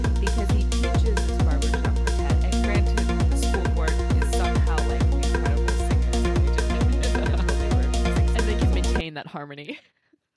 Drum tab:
RD |x-x-x-x-x-x-x-x-|x-x-x-x-x-x-x-x-|x-x-x-x-x-x-x-x-|x-x-x-x-x-x-x-x-|
HH |xxoxxxoxxxoxxxox|xxoxxxoxxxoxxxox|xxoxxxoxxxoxxxox|xxoxxxoxxxoxxxox|
SD |r-r-------r----r|r-r-------r----r|r-r--r----r----r|r-r-------r----r|
BD |o---o---o---o---|o---o---o---o---|o---o---o---o---|o---o---o---o---|

RD |x-x-x-x-x-x-x-x-|
HH |xxoxxxoxxxoxxxox|
SD |r-r-------r----r|
BD |o---o---o---o---|